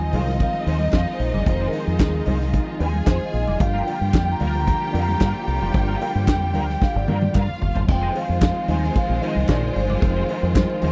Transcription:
Already playing: D#2 D#3 F3 G#3 C4 D#4 F4 D#5 G#5
0.00 muted clean electric guitar stroke
0.12 C2 D#3 F3 G#3 C4 D#4 F4 G#4 C5 F5, open hi-hat, high conga, low conga
0.27 D#3 F3 G3 C4 F4, muted clean electric guitar stroke, snare
0.34 G#3
0.40 F5, muted clean electric guitar stroke, kick, closed hi-hat, muted conga
0.53 muted clean electric guitar stroke, muted conga
0.61 D#5
0.66 D#2 D#4 G#4 C5, open hi-hat
0.79 D#5, muted clean electric guitar stroke, high conga
0.93 F2 D#4 G#4 C5 F5, kick, snare, clap, closed hi-hat, muted conga
1.08 muted clean electric guitar stroke, muted conga
1.14 C5
1.20 A#1, muted clean electric guitar stroke, open hi-hat
1.32 G1 G#4 D5 D#5, high conga, low conga
1.36 D#4
1.45 F1 D#3 F3 G#3 C4 D#4 F4, muted clean electric guitar stroke, kick, closed hi-hat, muted conga
1.50 C5
1.61 D#4 G#4 C5
1.67 A#4
1.72 D#3 F3 G#3 C4 D#4 F4 G#4 C5, open hi-hat
1.85 F2 D#3 F3 G#3 C4 F4 G#4, muted clean electric guitar stroke
1.99 D#2, muted clean electric guitar stroke, kick, snare, clap, closed hi-hat, muted conga, high conga
2.14 muted clean electric guitar stroke, muted conga
2.26 C2 D#4 G#4 C5, open hi-hat, high conga, low conga
2.41 muted clean electric guitar stroke, snare
2.53 muted clean electric guitar stroke, kick, closed hi-hat, muted conga
2.67 muted clean electric guitar stroke
2.79 D#2 D#4 G#4 C5 G#5, open hi-hat
2.94 muted clean electric guitar stroke, high conga
3.06 F2 D#4 G#4 C5, kick, snare, clap, closed hi-hat
3.20 muted clean electric guitar stroke, muted conga
3.25 D#5
3.33 A#1, muted clean electric guitar stroke, open hi-hat
3.43 D#5
3.47 F1 D#4 G#4 D5, high conga, low conga
3.60 G1 D3 F3 G3 A#3 F4 G4 F5 G5, kick, closed hi-hat
3.74 D4 F4 A#4, muted conga
3.78 G5
3.87 D4 F4 A#4, open hi-hat
3.96 G5
4.01 G2, muted clean electric guitar stroke
4.13 F2, muted clean electric guitar stroke, kick, snare, clap, closed hi-hat, muted conga, high conga
4.28 A#5, muted clean electric guitar stroke, muted conga
4.40 D2 D3 F3 G3 A#3 D4 F4 A#4, open hi-hat, high conga, low conga
4.50 A#5
4.54 D3 F3 G3 A#3 F4, muted clean electric guitar stroke
4.67 muted clean electric guitar stroke, kick, closed hi-hat, muted conga
4.81 muted clean electric guitar stroke, muted conga
4.93 F2 D4 F4 A#4, open hi-hat
5.08 muted clean electric guitar stroke, high conga
5.21 G2 D4 F4 A#4, kick, snare, clap, closed hi-hat, muted conga
5.35 muted clean electric guitar stroke, muted conga
5.47 C2, muted clean electric guitar stroke, open hi-hat
5.62 F1 D4 F4 C5, high conga, low conga
5.73 G1 D3 F3 G3 A#3 F4, muted clean electric guitar stroke, kick, closed hi-hat, muted conga
5.88 D4 F4 A#4, muted conga
6.00 D3 F3 G3 A#3 D4 F4 A#4 G5, open hi-hat
6.15 G2 D3 F3 G3 G#3 F4
6.22 A#3
6.27 F2, muted clean electric guitar stroke, kick, snare, clap, closed hi-hat, muted conga, high conga
6.41 muted clean electric guitar stroke
6.53 D2 D4 F4 A#4 G5, open hi-hat, high conga, low conga
6.70 snare
6.80 F5, muted clean electric guitar stroke, kick, snare, muted conga
6.94 G1 D5, muted clean electric guitar stroke, muted conga
7.07 G2 D4 F4 A#4, high tom
7.21 muted clean electric guitar stroke, high tom, high conga
7.34 G2 D4 F4 A#4 F5, kick, clap, mid tom, muted conga
7.49 muted clean electric guitar stroke, muted conga, low conga
7.61 G1, muted clean electric guitar stroke, floor tom
7.75 G1 D4 F4 C5, floor tom, high conga, low conga
7.87 F1 D#3 F3 G#3 C4 F4 C5 G5, muted clean electric guitar stroke, kick, crash
8.01 D#4 G#4 C5
8.14 D#4 G#4 C5 F5, open hi-hat
8.28 F2 D#3 F3 G#3 C4 F4, muted clean electric guitar stroke
8.41 muted clean electric guitar stroke, kick, snare, clap, closed hi-hat, high conga
8.55 muted clean electric guitar stroke, muted conga
8.68 D#2 D#3 F3 G#3 C4 D#4 F4 G#4 C5 G#5, open hi-hat, high conga, low conga
8.83 muted clean electric guitar stroke, snare
8.95 F5, muted clean electric guitar stroke, kick, closed hi-hat, muted conga
9.09 A#1, muted clean electric guitar stroke
9.22 D#3 F3 G#3 C4 D#4 G#4 C5 D#5, open hi-hat
9.35 C2, muted clean electric guitar stroke, high conga
9.48 A#1 D#4 G#4 C5 D5, kick, snare, clap, closed hi-hat, muted conga
9.63 muted clean electric guitar stroke, low conga
9.76 G1 C5, muted clean electric guitar stroke, open hi-hat
9.89 D#3 F3 G#3 C4 D#4 F4 G#4 D5, high conga, low conga
10.01 F1 D#3 F3 G#3 C4 F4, kick, closed hi-hat, muted conga
10.16 D#4 G#4 C5, muted conga
10.29 D#4 G#4 C5, open hi-hat
10.42 F2 D#3 F3 G#3 C4 F4, muted clean electric guitar stroke
10.55 kick, snare, clap, closed hi-hat, muted conga, high conga
10.70 muted clean electric guitar stroke, muted conga
10.82 D#2 D#3 F3 G#3 C4 D#4 F4 G#4 C5, open hi-hat, high conga, low conga

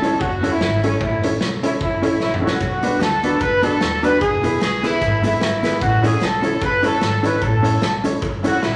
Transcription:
Already playing: C#2 A4
0.02 C#4 E4 A4 C#5, closed hi-hat
0.21 E2 F#4, kick
0.43 C#4 E4 A4 C#5, closed hi-hat
0.52 E4
0.60 G#1, muted clean electric guitar stroke, snare
0.83 C#4 E4 A4 C#5, closed hi-hat
1.01 A1 E4, kick
1.23 C#4 E4 A4 C#5, closed hi-hat
1.41 B1, snare
1.63 C#4 E4 A4 C#5, closed hi-hat
1.81 C#2 E4, kick
2.02 C#4 E4 A4 C#5, closed hi-hat
2.20 A#1 E4, muted clean electric guitar stroke, snare
2.34 mid tom
2.42 C#4 E4 F#4 A4 C#5
2.47 snare
2.60 B1, kick, cabasa
2.82 B3 D4 F#4 B4, closed hi-hat, cabasa
3.00 D2 A4, snare, cabasa
3.23 B3 D4 F#4 B4, closed hi-hat, cabasa
3.40 C#2 B4, kick, cabasa
3.62 B3 D4 F#4 A4 B4, closed hi-hat, cabasa
3.81 D#2, muted clean electric guitar stroke, snare, cabasa
4.03 B3 D4 F#4 B4, closed hi-hat, cabasa
4.20 E1 G#4, kick, cabasa
4.43 B3 E4 G#4 B4, closed hi-hat, cabasa
4.61 B1 G#4, snare, cabasa
4.83 B3 E4 G#4 B4, closed hi-hat, cabasa
5.02 G#1, kick, cabasa
5.23 B3 E4 G#4 B4, closed hi-hat, cabasa
5.41 G#1 E4, muted clean electric guitar stroke, snare, cabasa
5.63 B3 E4 G#4 B4, snare, closed hi-hat, cabasa
5.81 A1 F#4, kick, cabasa
6.03 C#4 E4 G#4 A4 C#5, closed hi-hat, cabasa
6.20 B1 A4, snare, cabasa
6.42 C#4 E4 A4 C#5, closed hi-hat, cabasa
6.61 C#2 B4, kick, cabasa
6.83 C#4 E4 A4 C#5, closed hi-hat, cabasa
7.00 G#1 A4, muted clean electric guitar stroke, snare, cabasa
7.23 C#4 E4 A4 B4 C#5, closed hi-hat, cabasa
7.42 A1 A4, kick, cabasa
7.63 C#4 E4 A4 C#5, closed hi-hat, cabasa
7.81 B1 A4, snare, cabasa
8.04 C#4 E4 A4 C#5, closed hi-hat, cabasa
8.22 C#2, kick, cabasa
8.43 C#4 E4 F#4 A4 C#5, closed hi-hat, cabasa
8.62 A#1 E4, muted clean electric guitar stroke, snare, cabasa

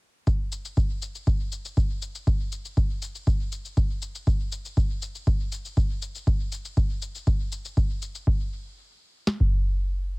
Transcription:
0.27 kick, cabasa
0.52 cabasa
0.65 cabasa
0.77 kick, cabasa
1.02 cabasa
1.15 cabasa
1.27 kick, cabasa
1.52 cabasa
1.65 cabasa
1.77 kick, cabasa
2.02 cabasa
2.15 cabasa
2.27 kick, cabasa
2.52 cabasa
2.65 cabasa
2.77 kick, cabasa
3.02 cabasa
3.15 cabasa
3.27 kick, cabasa
3.52 cabasa
3.65 cabasa
3.77 kick, cabasa
4.02 cabasa
4.15 cabasa
4.27 kick, cabasa
4.52 cabasa
4.65 cabasa
4.77 kick, cabasa
5.02 cabasa
5.15 cabasa
5.27 kick, cabasa
5.52 cabasa
5.65 cabasa
5.77 kick, cabasa
6.02 cabasa
6.15 cabasa
6.27 kick, cabasa
6.52 cabasa
6.65 cabasa
6.77 kick, cabasa
7.02 cabasa
7.15 cabasa
7.27 kick, cabasa
7.52 cabasa
7.65 cabasa
7.77 kick, cabasa
8.02 cabasa
8.15 cabasa
8.27 kick
9.27 snare
9.40 kick

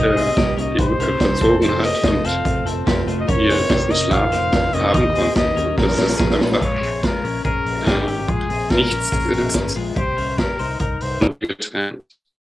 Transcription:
Already playing: C2 C3 G3 A#3 D#4 G4 A#4 D#5
0.00 G4
0.16 A#3 C4 D#4 G4 G#4, hi-hat pedal, open hi-hat
0.37 C2 C3 G3 A#3 D#4 G4, kick, snare, hi-hat pedal, open hi-hat
0.57 C2 A#3 C#4 D#4 G4 A#4 D#5, hi-hat pedal, open hi-hat
0.77 C2 G3 A#3 D#4 G4 C5, kick, hi-hat pedal, open hi-hat
0.81 C5
0.98 C2 A#3 C#4 D#4 G4 A#4, hi-hat pedal, open hi-hat
1.19 C2 C3 G3 A#3 D#4 G4, kick, snare, hi-hat pedal, open hi-hat
1.40 F1 A3 C4 F4 A4, kick, hi-hat pedal, open hi-hat
1.61 F3 A3 C4 F4 A4 C5, hi-hat pedal, open hi-hat
1.81 A3 A#3 C4 F4 G4, hi-hat pedal, open hi-hat
1.85 D#5
2.02 F1 F3 A3 C4 F4, kick, snare, hi-hat pedal, open hi-hat
2.22 F1 A3 C4 F4 A4, hi-hat pedal, open hi-hat
2.26 F5
2.44 F1 F3 A3 C4 F4, kick, hi-hat pedal, open hi-hat
2.65 F1 A3 C4 F4 A4, hi-hat pedal, open hi-hat
2.85 F1 F3 A3 C4 F4 G4, kick, snare, hi-hat pedal, open hi-hat
3.05 F1 A3 C4 F4, hi-hat pedal, open hi-hat
3.21 D#5
3.26 F1 F3 A#3 C#4 F4 A#4, kick, hi-hat pedal, open hi-hat
3.30 C#5
3.47 A#3 C4 C#4 F4 G#4, hi-hat pedal, open hi-hat
3.68 F1 F3 A#3 C#4 F4 G4, kick, snare, hi-hat pedal, open hi-hat
3.88 F1 A#3 C#4 F4 A#4 D#5, hi-hat pedal, open hi-hat
4.09 F1 F3 A#3 C#4 F4 C#5 F5, kick, hi-hat pedal, open hi-hat
4.32 F1 A#3 C#4 D#4 C5, hi-hat pedal, open hi-hat
4.52 F1 F3 A#3 C#4 F4, kick, snare, hi-hat pedal, open hi-hat
4.72 F1 A#3 C#4 F4 A#4 D#5, hi-hat pedal, open hi-hat
4.93 D#2 D#3 A#3 D#4 G4 A#4, kick, hi-hat pedal, open hi-hat
5.14 A#3 C4 D#4 G4 G#4, hi-hat pedal, open hi-hat
5.35 D#2 D#3 A#3 D#4 G4 D#5, kick, snare, hi-hat pedal, open hi-hat
5.56 D#2 A#3 C#4 D#4 G4 A#4, hi-hat pedal, open hi-hat
5.77 A#1 F3 G#3 C#4 F4 A#4, kick, snare
5.88 snare
5.98 A#1 G#3 C#4 F4 A#4, snare
6.09 snare
6.18 A#1 A#2 F3 G#3 C#4 F4 G#4, kick, snare
6.30 snare
6.39 A#1 G#3 C#4 F4, snare
6.52 snare
6.60 A#1 G#3 F4 C#5, kick, closed hi-hat
6.80 A#1 C4 G#4, open hi-hat
7.02 G#3 F4 A#4, kick, snare, closed hi-hat
7.23 A#1 C#4 A#4, open hi-hat
7.45 A#1 C#4 G#4 A#4, kick, closed hi-hat
7.65 A#1, open hi-hat
7.87 G#1 C#4 G4 G#4, kick, snare, closed hi-hat
8.07 G#1 C#4 A#4, open hi-hat
8.28 A#1 G#3 F4 G#4, kick, closed hi-hat
8.49 A#1 C4 G#4, open hi-hat
8.70 G#3 F4 A#4, kick, snare, closed hi-hat
8.91 A#1 C#4 A#4, open hi-hat
9.12 A#1 C#4 G#4, kick, closed hi-hat
9.33 A#1, open hi-hat
9.54 G#1, kick, snare, closed hi-hat
9.75 A#1 G#3 F4, open hi-hat
9.96 C2 A#3 G4 C5, kick, closed hi-hat
10.16 C2 C#4 A#4, open hi-hat
10.38 A#3 G4 A#4, kick, snare, closed hi-hat
10.59 C2 D#4 C5, open hi-hat
10.79 C2 D#4 A#4, kick, closed hi-hat
11.00 C2 C5, open hi-hat
11.22 A#1 D#4 A#4, kick, snare, closed hi-hat

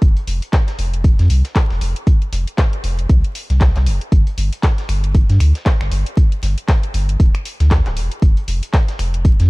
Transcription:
0.02 F1, kick, closed hi-hat
0.17 closed hi-hat
0.27 F1, closed hi-hat, open hi-hat
0.42 closed hi-hat
0.53 kick, snare, clap, closed hi-hat
0.68 snare, closed hi-hat
0.79 F1, closed hi-hat, open hi-hat
0.94 closed hi-hat
1.04 kick, closed hi-hat
1.19 F2, snare, closed hi-hat
1.30 C2, closed hi-hat, open hi-hat
1.45 snare, closed hi-hat
1.56 kick, snare, clap, closed hi-hat
1.70 F1, snare
1.81 F1, closed hi-hat, open hi-hat
1.96 closed hi-hat
2.07 kick, closed hi-hat
2.22 closed hi-hat
2.33 F1, snare, closed hi-hat, open hi-hat
2.47 closed hi-hat
2.58 kick, snare, clap, closed hi-hat
2.73 closed hi-hat
2.84 F1, closed hi-hat, open hi-hat
2.99 closed hi-hat
3.09 C2, kick, closed hi-hat
3.24 closed hi-hat
3.35 closed hi-hat, open hi-hat
3.50 C2, snare, closed hi-hat
3.61 kick, snare, clap, closed hi-hat
3.76 C2, snare, clap, closed hi-hat
3.86 F1, closed hi-hat, open hi-hat
4.01 closed hi-hat
4.12 G1, kick, closed hi-hat
4.27 closed hi-hat
4.38 G1, closed hi-hat, open hi-hat
4.53 closed hi-hat
4.63 kick, snare, clap, closed hi-hat
4.78 snare, closed hi-hat
4.89 G1, finger snap, closed hi-hat, open hi-hat
5.04 closed hi-hat
5.15 kick, closed hi-hat
5.29 G2, snare, closed hi-hat
5.40 D2, finger snap, closed hi-hat, open hi-hat
5.55 snare, closed hi-hat
5.66 kick, snare, clap, closed hi-hat
5.81 G1, finger snap, snare
5.91 G1, closed hi-hat, open hi-hat
6.06 closed hi-hat
6.17 kick, closed hi-hat
6.32 closed hi-hat
6.43 G1, snare, closed hi-hat, open hi-hat
6.58 closed hi-hat
6.68 kick, snare, clap, closed hi-hat
6.83 closed hi-hat
6.94 G1, closed hi-hat, open hi-hat
7.09 closed hi-hat
7.20 D1, kick, closed hi-hat
7.35 finger snap, closed hi-hat
7.45 closed hi-hat, open hi-hat
7.60 D2, snare, closed hi-hat
7.71 kick, snare, clap, closed hi-hat
7.86 D1, snare, clap, closed hi-hat
7.97 F1, closed hi-hat, open hi-hat
8.12 closed hi-hat
8.22 F1, kick, closed hi-hat
8.37 closed hi-hat
8.48 F1, closed hi-hat, open hi-hat
8.63 closed hi-hat
8.74 kick, snare, clap, closed hi-hat
8.88 snare, closed hi-hat
8.99 F1, finger snap, closed hi-hat, open hi-hat
9.14 closed hi-hat
9.25 kick, closed hi-hat
9.40 F2, snare, closed hi-hat

